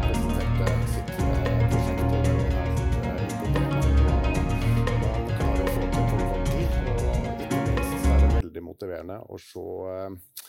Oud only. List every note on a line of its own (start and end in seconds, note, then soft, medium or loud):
0.03 0.13 D#4 loud
0.14 0.28 A#3 loud
0.29 0.36 D#4 medium
0.40 0.55 A#2 loud
0.55 0.66 A#3 medium
0.67 0.81 A#2 medium
0.82 0.92 D#3 medium
0.93 1.01 A#3 medium
1.08 1.19 F#3 medium
1.19 1.33 C#3 medium
1.34 1.45 F#3 medium
1.45 1.54 A#2 medium
1.60 1.71 A#3 medium
1.71 1.86 A#2 medium
1.87 1.93 G#3 medium
1.98 2.07 A#3 medium
2.13 2.19 D#3 medium
2.24 2.38 C#3 medium
2.39 2.50 D#3 medium
2.50 2.65 F#3 medium
2.66 2.76 A#3 medium
2.77 2.91 F#3 medium
2.92 3.02 A#3 medium
3.03 3.12 A#3 medium
3.18 3.25 D#3 medium
3.29 3.44 A#3 medium
3.45 3.56 D#3 medium
3.56 3.70 D#4 medium
3.71 3.81 C#4 medium
3.83 3.96 D#3 medium
3.97 4.08 D#3 medium
4.09 4.22 D#3 medium
4.24 4.35 D#4 medium
4.35 4.49 A#3 loud
4.50 4.57 D#4 medium
4.62 4.76 A#2 medium
4.77 4.87 A#3 medium
4.88 5.02 A#2 medium
5.03 5.13 D#3 medium
5.14 5.23 A#3 medium
5.29 5.40 F#3 medium
5.40 5.54 C#3 medium
5.55 5.66 F#3 medium
5.67 5.75 A#2 medium
5.82 5.92 A#3 medium
5.92 6.07 A#2 medium
6.07 6.14 G#3 medium
6.19 6.28 A#3 medium
6.34 6.41 D#3 medium
6.45 6.59 C#3 loud
6.60 6.71 D#3 medium
6.72 6.86 F#3 medium
6.87 6.97 A#3 medium
6.98 7.12 F#3 medium
7.13 7.23 A#3 medium
7.24 7.33 A#3 medium
7.40 7.46 D#3 medium
7.51 7.64 C#3 medium
7.66 7.76 D#3 medium
7.77 7.92 C#4 medium
7.92 8.02 A#3 medium
8.04 8.17 F#3 medium
8.19 8.29 A#3 medium
8.30 8.40 D#3 medium